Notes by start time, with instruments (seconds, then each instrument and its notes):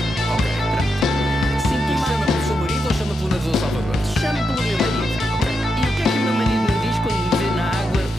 Already playing: fingered electric bass A1, lead electric guitar C5
0.17 fingered electric bass A1, lead electric guitar A4, open hi-hat
0.39 fingered electric bass A1, lead electric guitar C5, kick, open hi-hat
0.59 lead electric guitar A4
0.80 fingered electric bass G1, lead electric guitar G4, kick, open hi-hat
1.02 fingered electric bass C#2, lead electric guitar A4, snare, open hi-hat
1.43 kick, open hi-hat
1.65 fingered electric bass D2, kick, open hi-hat
2.06 fingered electric bass D2, open hi-hat
2.28 fingered electric bass D2, snare, open hi-hat
2.69 fingered electric bass D2, open hi-hat
2.90 fingered electric bass D2, kick, open hi-hat
3.31 fingered electric bass B1, kick, open hi-hat
3.53 fingered electric bass G#1, snare, open hi-hat
3.94 kick, open hi-hat
4.16 fingered electric bass A1, lead electric guitar G5, kick, open hi-hat
4.36 lead electric guitar E5
4.57 fingered electric bass A1, lead electric guitar C5, open hi-hat
4.79 fingered electric bass A1, lead electric guitar E5, snare, open hi-hat
5.00 lead electric guitar C5
5.20 fingered electric bass A1, lead electric guitar A4, open hi-hat
5.41 fingered electric bass A1, lead electric guitar C5, kick, open hi-hat
5.64 lead electric guitar A4
5.83 fingered electric bass G1, lead electric guitar G4, kick, open hi-hat
6.05 fingered electric bass A2, lead electric guitar A4, snare, open hi-hat
6.46 kick, open hi-hat
6.68 fingered electric bass A1, kick, open hi-hat
7.09 fingered electric bass A1, open hi-hat
7.32 fingered electric bass A1, snare, open hi-hat
7.72 fingered electric bass A1, open hi-hat
7.94 fingered electric bass A1, kick, open hi-hat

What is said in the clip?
Ok. Pronto. E Sinto-me mal. chama pelo seu marido ou chama pelo nadador Salvador? Chame pelo meu marido. Ok. E o que é que o meu marido me diz quando me vê na água,